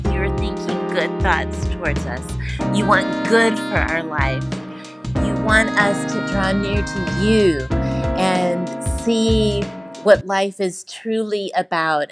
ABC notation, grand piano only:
X:1
M:4/4
L:1/8
Q:"Swing 16ths" 1/4=94
K:Cm
V:1 name="Grand piano"
[F,A,EG]2 [F,A,EG]4- [F,A,EG] z | [C,G,B,E] [C,G,B,E]6 z | [C,G,B,E]2 [C,E,B,E]4- [C,E,B,E] z | [_D,B,C=E] [D,B,CE]6 z |]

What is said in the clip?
You're thinking good thoughts towards us. You want good for our life. You want us to draw near to you and see what life is truly about.